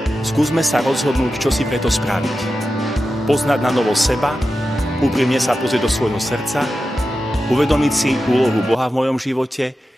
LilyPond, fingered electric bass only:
\new Staff \with { instrumentName = "Fingered electric bass" } { \clef bass \time 4/4 \key g \lydian \tempo 4 = 82 a,8 r4. a,16 r16 a,8. a,8. | a,8 r4. a,8 e,8 b,8 r8 | a,8 r4. a,16 r16 a,8. a,8. | }